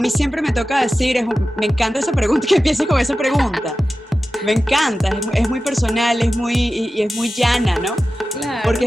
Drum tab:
CC |--------------------------------|--------------------------------|--------------------------------|--------------------------------|
HH |------x----x--x---x---x---x---x-|--x---x---x---x---x---x---x-----|--x---x-----x-x---x---x---x---x-|--x---x---x-------x---x---------|
SD |r-------r-----r--------r----r---|----r-----r-------r-----r-------|r-------------r-----r-------r---|--r-------r-----r---------------|
BD |--o-----o-------o-------o-----o-|------o-------o-----o-------o---|----o-----o-------o-------o-----|o-------o-------o-----o---------|

CC |x-------------------------------|
HH |x-----x-x-----x-x-----x-x-----x-|
SD |--------r---r-------r-------r-r-|
BD |------o---o-----o-----------o---|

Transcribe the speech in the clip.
mí siempre me toca decir, es, me encanta esa pregunta, que empieces con esa pregunta. Me encanta, es, es muy personal, es muy, y, y es muy llana, ¿no? Porque